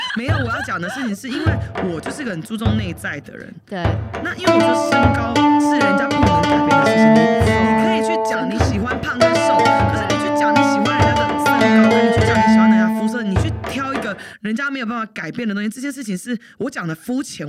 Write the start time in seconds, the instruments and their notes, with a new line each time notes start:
0.28 darbuka dum, frame drum
0.44 darbuka ka
0.73 darbuka ka
1.18 darbuka ka
1.46 darbuka dum, frame drum
1.61 darbuka ka
1.75 darbuka tek, frame drum
1.91 darbuka ka
2.06 darbuka tek, frame drum
2.21 darbuka ka
2.65 darbuka dum, frame drum
2.81 darbuka ka
3.10 darbuka ka
3.55 darbuka ka
3.85 darbuka dum, frame drum
3.99 darbuka ka
4.14 darbuka tek, frame drum
4.29 darbuka ka
4.44 oud E4, darbuka tek, frame drum
4.60 oud D4
4.92 oud C#4
5.03 frame drum, darbuka dum
5.20 darbuka ka
5.36 oud D4
5.64 darbuka ka
5.81 oud C#4
6.11 oud D4
6.22 darbuka dum, frame drum
6.26 oud D4
6.43 oud D4
6.52 darbuka tek, frame drum
6.67 oud C#4, darbuka ka
6.81 darbuka tek, frame drum
6.86 oud A3
6.96 darbuka ka
7.16 oud A#3
7.40 darbuka dum, frame drum
7.46 oud A3
8.01 darbuka ka
8.59 darbuka dum, frame drum
8.91 darbuka tek, frame drum
9.06 darbuka ka
9.20 oud E4, darbuka tek, frame drum
9.35 oud D4, darbuka ka
9.59 oud A#3
9.65 oud C#4
9.79 frame drum, darbuka dum
9.96 darbuka ka
10.10 oud D4
10.41 darbuka ka
10.56 oud C#4
10.85 oud D4
10.99 oud D4, darbuka dum, frame drum
11.16 oud D4
11.29 darbuka tek, frame drum
11.44 oud C#4, darbuka ka
11.58 oud A3, darbuka tek, frame drum
11.84 oud C#4
11.91 oud A#3
12.16 darbuka dum, frame drum
12.21 oud A3
12.27 oud A#3
12.35 oud A3
12.61 darbuka ka
12.76 darbuka ka
13.06 darbuka ka
13.21 darbuka ka
13.36 darbuka dum, frame drum
13.50 darbuka ka
13.64 darbuka tek, frame drum
13.80 darbuka ka
13.94 darbuka tek, frame drum
14.09 darbuka ka